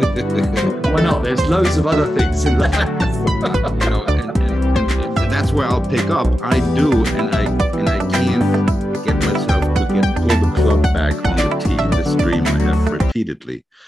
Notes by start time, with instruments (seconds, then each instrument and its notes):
Already playing: supersaw synth D3 G3 B3 E4 B4, analog polysynth G4
0.03 analog synth bass G2, synth pluck D5, kick, closed hi-hat
0.16 analog polysynth D3 G3 B3 F#4, closed hi-hat
0.30 closed hi-hat
0.43 kick, closed hi-hat
0.57 synth pluck C5, clap, closed hi-hat
0.70 closed hi-hat
0.84 analog synth bass D2, analog polysynth D3 G3 B3 G4, synth pluck B4, kick, closed hi-hat
0.97 synth pluck A4, closed hi-hat
1.11 kick, closed hi-hat
1.25 closed hi-hat
1.38 analog synth bass E2, synth pluck C5, kick, closed hi-hat
1.52 closed hi-hat
1.65 synth pluck D5, clap, closed hi-hat
1.79 closed hi-hat
1.92 analog synth bass D2, analog polysynth D3 F#3 A3 F#4, supersaw synth F#3 A3 F#4 A4, synth pluck E5, closed hi-hat
2.06 closed hi-hat
2.19 analog synth bass D2, synth pluck F#5, kick, closed hi-hat
2.32 closed hi-hat
2.46 synth pluck F#5, closed hi-hat
2.59 analog polysynth D3 F#3 A3 F#4, kick, closed hi-hat
2.73 synth pluck G5, clap, closed hi-hat
2.86 analog polysynth D3 F#3 A3 F#4, closed hi-hat
3.00 analog synth bass A1, synth pluck A5, kick, closed hi-hat
3.14 closed hi-hat
3.27 synth pluck B5, kick, closed hi-hat
3.41 closed hi-hat
3.54 analog synth bass A1, synth pluck B4, kick, closed hi-hat
3.68 closed hi-hat
3.81 synth pluck C5, clap, closed hi-hat
3.95 closed hi-hat
4.08 analog synth bass D2, synth pluck D5, closed hi-hat
4.22 closed hi-hat
4.35 analog synth bass C2, analog polysynth E3 G3 C4 G4, supersaw synth C4 C5, kick, closed hi-hat
4.49 analog polysynth E3 G3 C4 G4, closed hi-hat
4.62 closed hi-hat
4.76 synth pluck C5, kick, closed hi-hat
4.89 clap, closed hi-hat
5.03 closed hi-hat
5.16 analog synth bass G2, analog polysynth E3 G3 C4 G4, synth pluck E5, kick, closed hi-hat
5.30 closed hi-hat
5.43 kick, closed hi-hat
5.57 closed hi-hat
5.70 analog synth bass G2, kick, closed hi-hat
5.84 closed hi-hat
5.97 clap, closed hi-hat
6.11 closed hi-hat
6.25 analog synth bass B1, closed hi-hat
6.38 closed hi-hat
6.51 analog synth bass E2, analog polysynth E3 G3 B3 G4, supersaw synth E3 B3 B4, clean electric guitar E4, kick, closed hi-hat, crash, tambourine
6.65 closed hi-hat
6.79 muted clean electric guitar stroke, closed hi-hat, tambourine
6.92 analog synth bass B1, analog polysynth E3 G3 B3 G4, clean electric guitar D4, kick, closed hi-hat, tambourine
7.06 clap, closed hi-hat, tambourine
7.19 clean electric guitar E4, closed hi-hat
7.32 analog synth bass B1, analog polysynth E3 G3 B3 G4, synth pluck E5, muted clean electric guitar stroke, kick, closed hi-hat, tambourine
7.46 clean electric guitar D4, closed hi-hat, tambourine
7.60 clean electric guitar B3, synth pluck D5, kick, closed hi-hat, tambourine
7.73 analog polysynth E3 G3 B3 G4, analog synth bass E3, closed hi-hat
7.87 synth pluck E5, muted clean electric guitar stroke, kick, closed hi-hat, tambourine
8.00 analog synth bass F#2, clean electric guitar D4, closed hi-hat, tambourine
8.14 clean electric guitar E4, synth pluck G5, clap, closed hi-hat, tambourine
8.27 analog polysynth E3 G3 B3 G4, closed hi-hat, tambourine
8.40 analog synth bass G2, analog polysynth D3 G3 B3 G4, supersaw synth B3 D4 D5, muted clean electric guitar stroke, open hi-hat
8.54 clean electric guitar A3, closed hi-hat
8.68 clean electric guitar E4, kick, closed hi-hat, tambourine
8.81 closed hi-hat
8.95 muted clean electric guitar stroke, closed hi-hat, tambourine
9.08 analog synth bass D2, analog polysynth D3 G3 B3 G4, clean electric guitar D4, kick, closed hi-hat, tambourine
9.22 clap, closed hi-hat, tambourine
9.35 clean electric guitar E4, closed hi-hat
9.48 analog synth bass D2, analog polysynth D3 G3 B3 F#4, synth pluck G5, muted clean electric guitar stroke, kick, closed hi-hat, tambourine
9.62 clean electric guitar D4, closed hi-hat
9.76 clean electric guitar B3, synth pluck F#5, kick, closed hi-hat, tambourine
9.89 analog polysynth D3 G3 B3 G4, analog synth bass G3, closed hi-hat
10.03 synth pluck G5, muted clean electric guitar stroke, kick, closed hi-hat, tambourine
10.16 analog synth bass E2, clean electric guitar D4, closed hi-hat, tambourine
10.30 clean electric guitar E4, synth pluck A5, clap, closed hi-hat, tambourine
10.43 analog polysynth D3 G3 B3 D4, closed hi-hat, tambourine
10.57 analog synth bass D2, analog polysynth D3 F#3 A3 F#4, supersaw synth F#3 A3 A4 D5, muted clean electric guitar stroke, open hi-hat
10.70 clean electric guitar A3, closed hi-hat, tambourine
10.84 clean electric guitar D4, synth pluck F#5, kick, closed hi-hat, tambourine
10.97 closed hi-hat
11.11 muted clean electric guitar stroke, closed hi-hat, tambourine
11.24 analog synth bass A1, analog polysynth D3 F#3 A3 C4, clean electric guitar D4, synth pluck F#5, kick, closed hi-hat
11.38 synth pluck D5, clap, closed hi-hat, tambourine
11.51 clean electric guitar E4, closed hi-hat
11.65 analog synth bass A1, analog polysynth D3 F#3 A3 F#4, muted clean electric guitar stroke, kick, closed hi-hat, tambourine
11.79 clean electric guitar D4, synth pluck E5, closed hi-hat
11.92 clean electric guitar B3, synth pluck D5, kick, closed hi-hat, tambourine
12.05 analog polysynth D3 F#3 A3 B3, analog synth bass D3, closed hi-hat
12.19 synth pluck D5, muted clean electric guitar stroke, kick, closed hi-hat, tambourine
12.33 analog synth bass D2, clean electric guitar D4, closed hi-hat
12.46 clean electric guitar E4, clap, closed hi-hat, tambourine
12.59 analog polysynth D3 F#3 A3 F#4, closed hi-hat, tambourine
12.73 muted clean electric guitar stroke, open hi-hat
12.87 clean electric guitar A3, closed hi-hat, tambourine
13.00 analog synth bass C2, analog polysynth E3 G3 C4 G4, supersaw synth G3 C4 E4 C5, clean electric guitar C4, kick, closed hi-hat, tambourine